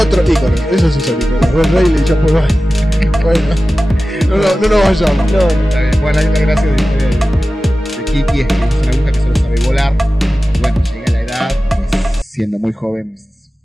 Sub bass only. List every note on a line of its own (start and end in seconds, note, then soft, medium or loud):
0.00 0.55 G#1 loud
1.21 1.62 D#1 loud
1.64 2.48 G#1 medium
2.50 3.12 G#1 loud
3.14 3.98 G#1 loud
4.64 5.05 D#1 loud
5.07 5.91 G#1 loud
5.93 6.55 G#1 loud
6.57 7.41 G#1 loud
8.07 8.48 D#1 loud
8.50 9.34 G#1 medium
9.35 9.98 G#1 loud
10.00 10.84 G#1 loud
11.50 11.91 D#1 loud
11.93 12.22 D#1 loud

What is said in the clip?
Y otros íconos, esos sí son íconos. Ben Reilly y Jean Paul Valley. Bueno, no, no, no nos vayamos. No, no. Está bien. Bueno, la, la gracia de la historia de, de Kiki es que ella es una bruja que solo sabe volar. Mm. Y bueno, llega a la edad que siendo muy joven,